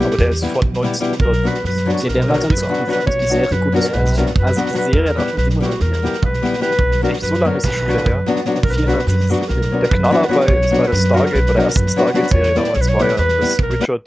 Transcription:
Already playing: clarinet G4
0.00 nylon-string guitar G3 B3 E4 G4, snare
0.11 snare
0.18 upright bass E2, kick, snare
0.31 snare
0.42 nylon-string guitar G3 B3 E4 G4, snare
0.53 snare
0.62 upright bass B1, kick
0.74 snare
0.82 nylon-string guitar G3 B3 E4 G4, snare
1.00 nylon-string guitar G3 B3 E4 G4, snare
1.12 snare
1.20 upright bass B1, clarinet A#4, kick
1.33 snare
1.43 nylon-string guitar F#3 B3 D4 F#4, snare
1.47 clarinet B4
1.54 snare
1.64 upright bass F#2, clarinet B4, snare
1.77 snare
1.86 nylon-string guitar F#3 B3 D4 F#4, snare
1.92 clarinet F#4
1.99 snare
2.08 upright bass B1, clarinet A#4, snare
2.21 snare
2.28 nylon-string guitar F#3 B3 D4 F#4
2.33 snare
2.42 snare
2.50 upright bass F#2, clarinet B4, kick
2.61 snare
2.69 nylon-string guitar F#3 B3 D4 F#4
2.73 snare
2.87 nylon-string guitar F#3 B3 D4 F#4
2.92 clarinet B4, snare
3.00 snare
3.07 upright bass B1, clarinet C#5, kick
3.21 snare
3.29 nylon-string guitar F#3 B3 D4 F#4
3.33 snare
3.42 snare
3.51 upright bass F#2, clarinet B4, snare
3.72 nylon-string guitar F#3 B3 D4 F#4, clarinet A#4, snare
3.84 snare
3.92 upright bass B1, clarinet B4, snare
4.05 snare
4.16 nylon-string guitar F#3 B3 D4 F#4, clarinet A#4, snare
4.26 snare
4.36 upright bass F#2, clarinet B4, kick
4.46 snare
4.56 nylon-string guitar F#3 B3 D4 F#4, snare
4.66 snare
4.73 nylon-string guitar F#3 B3 D4 F#4, snare
4.78 clarinet B4
4.93 upright bass E2, clarinet A#4, kick
5.05 snare
5.17 nylon-string guitar G3 B3 E4 G4, clarinet B4, snare
5.27 snare
5.37 upright bass B1, clarinet B4, snare
5.50 snare
5.60 nylon-string guitar G3 B3 E4 G4, clarinet F#4, snare
5.70 snare
5.80 upright bass E2, clarinet A#4, snare
5.93 snare
6.02 nylon-string guitar G3 B3 E4 G4, snare
6.13 snare
6.23 upright bass B1, clarinet B4, kick
6.33 snare
6.42 nylon-string guitar G3 B3 E4 G4, snare
6.53 snare
6.60 nylon-string guitar G3 B3 E4 G4, clarinet B4, snare
6.71 snare
6.79 upright bass B1, kick
6.91 snare
7.01 nylon-string guitar F#3 B3 D4 F#4, clarinet A#4, snare
7.13 snare
7.22 upright bass F#2, clarinet B4, snare
7.34 snare
7.45 nylon-string guitar F#3 B3 D4 F#4, clarinet A#4
7.64 upright bass B1, clarinet B4, kick, snare
7.76 snare
7.88 nylon-string guitar F#3 B3 D4 F#4, snare
7.97 snare
8.06 upright bass F#2, kick
8.26 nylon-string guitar F#3 B3 D4 F#4, snare
8.36 snare
8.45 nylon-string guitar F#3 B3 D4 F#4, snare
8.55 snare
8.63 upright bass B1, clarinet A#4, kick
8.70 clarinet A#4 B4
8.77 snare
8.87 nylon-string guitar F#3 B3 D4 F#4, clarinet B4, snare
8.99 snare
9.07 upright bass F#2, clarinet B4, snare
9.20 snare
9.30 nylon-string guitar F#3 B3 D4 F#4, clarinet F#4, snare
9.41 snare
9.48 upright bass B1, clarinet A#4, snare
9.61 snare
9.71 nylon-string guitar F#3 B3 D4 F#4
9.83 snare
9.89 upright bass F#2, clarinet B4, kick
10.03 snare
10.11 nylon-string guitar F#3 B3 D4 F#4, snare
10.22 snare
10.29 nylon-string guitar F#3 B3 D4 F#4, clarinet B4, snare
10.40 snare
10.45 clarinet C#5, kick
10.49 upright bass B1
10.62 snare
10.71 nylon-string guitar F#3 B3 D4 F#4, snare
10.83 snare
10.88 clarinet B4
10.92 upright bass F#2, snare
11.04 snare
11.13 nylon-string guitar F#3 B3 D4 F#4, clarinet A#4, snare
11.26 snare
11.33 upright bass B1, clarinet B4, snare
11.46 snare
11.56 nylon-string guitar F#3 B3 D4 F#4, clarinet A#4, snare
11.68 snare
11.76 upright bass F#2, clarinet B4, kick
11.86 snare
11.96 nylon-string guitar F#3 B3 D4 F#4, snare
12.06 snare
12.14 nylon-string guitar F#3 B3 D4 F#4, clarinet B4, snare
12.23 snare
12.31 upright bass E2, clarinet C#5, kick
12.43 snare
12.55 nylon-string guitar G3 B3 E4 G4, clarinet D5, snare
12.64 snare
12.73 upright bass B1, clarinet C#5, snare
12.81 clarinet B4
12.86 clarinet C#5, snare
12.99 nylon-string guitar G3 B3 E4 G4, clarinet B4, snare
13.08 snare
13.16 upright bass E2, clarinet B4, snare
13.28 snare
13.41 nylon-string guitar G3 B3 E4 G4, snare
13.49 snare
13.59 upright bass B1, clarinet A#4, kick
13.70 snare
13.80 nylon-string guitar G3 B3 E4 G4, snare

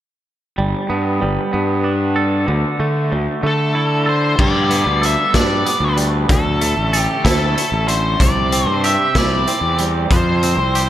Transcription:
0.58 fingered electric bass G1, clean electric guitar G3
0.90 fingered electric bass G2, clean electric guitar B3
1.21 fingered electric bass G1, clean electric guitar G3
1.53 fingered electric bass G2, clean electric guitar B3
1.84 clean electric guitar D4
2.16 clean electric guitar A4
2.47 fingered electric bass D2, clean electric guitar D3
2.79 fingered electric bass D3, clean electric guitar A3
3.12 fingered electric bass D2, clean electric guitar D3
3.43 fingered electric bass D3, clean electric guitar A3, lead electric guitar A4
3.75 clean electric guitar E4
4.06 clean electric guitar A4, lead electric guitar C5
4.39 fingered electric bass G2, clean electric guitar G3, lead electric guitar D5, kick, crash
4.71 clean electric guitar B3, closed hi-hat
4.86 fingered electric bass D2
5.02 clean electric guitar A4, lead electric guitar E5, closed hi-hat
5.34 fingered electric bass G2, clean electric guitar D4, lead electric guitar D5, kick, snare, closed hi-hat
5.66 clean electric guitar B3, closed hi-hat
5.80 fingered electric bass D2
5.97 clean electric guitar G3, closed hi-hat
6.29 fingered electric bass D2, clean electric guitar D3, lead electric guitar A4, kick, closed hi-hat
6.61 clean electric guitar A3, closed hi-hat
6.77 fingered electric bass A1
6.93 clean electric guitar A4, closed hi-hat
7.00 lead electric guitar G4
7.24 fingered electric bass D2, clean electric guitar E4, lead electric guitar A4, kick, snare, closed hi-hat
7.56 clean electric guitar A3, closed hi-hat
7.72 fingered electric bass A1
7.88 clean electric guitar D3, lead electric guitar C5, closed hi-hat
8.20 fingered electric bass C2, clean electric guitar C3, lead electric guitar D5, kick, closed hi-hat
8.52 clean electric guitar C4, closed hi-hat
8.66 fingered electric bass G2, lead electric guitar C5
8.84 clean electric guitar G4, lead electric guitar E5, closed hi-hat
9.15 fingered electric bass C2, clean electric guitar E4, lead electric guitar D5, kick, snare, closed hi-hat
9.47 clean electric guitar C4, closed hi-hat
9.61 fingered electric bass E2
9.79 clean electric guitar G3, closed hi-hat
10.11 fingered electric bass F2, clean electric guitar F3, lead electric guitar C5, kick, closed hi-hat
10.43 clean electric guitar C4, closed hi-hat
10.57 fingered electric bass C2
10.75 clean electric guitar G4, closed hi-hat

